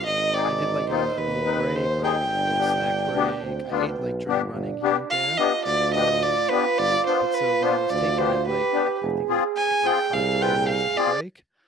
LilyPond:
<<
  \new Staff \with { instrumentName = "Violin" } { \time 4/4 \tempo 4 = 107 ees''8 d''4 c''8 b'4 c''8 g''8~ | g''2. r4 | r4 f''8 ees''8 d''8 ees''8 d''8 b'8 | d''8 c''8 b'8 c''8 d''8 c''8 b'4 |
r4 aes''8 g''8 f''8 g''8 f''8 d''8 | }
  \new Staff \with { instrumentName = "Trombone" } { \time 4/4 ees'2.~ ees'8 r8 | d'2 c'8 b4 r8 | d'4 f'2.~ | f'2. g'4 |
aes'1 | }
  \new Staff \with { instrumentName = "Accordion" } { \time 4/4 r8 <c' ees' aes'>16 r8. <c' ees' f'>16 r8. <c' ees' b'>16 r8. <c' ees' aes'>16 r16 | r8 <b d' g'>16 r8. <b d' g'>16 r8. <b d' f'>16 r8. <b d' g'>16 r16 | r8 <b d' g'>16 r8. <b d' g'>16 r8. <b d' g'>16 r8. <b d' g'>16 r16 | r8 <b d' f'>16 r8. <b d' f'>16 r8. <b d' g'>16 r8. <b d' g'>16 r16 |
r8 <c' f' aes'>16 r8. <c' f' aes'>16 r8. <c' f' b'>16 r8. <c' f' aes'>16 r16 | }
  \new Staff \with { instrumentName = "Tuba" } { \clef bass \time 4/4 aes,,4. ees,8 ees,2 | g,,4. d,8 d,8 d,8 b,,8 g,,8 | g,,8 r4. d,2 | g,,8 r4. d,2 |
f,,8 r4. c,2 | }
>>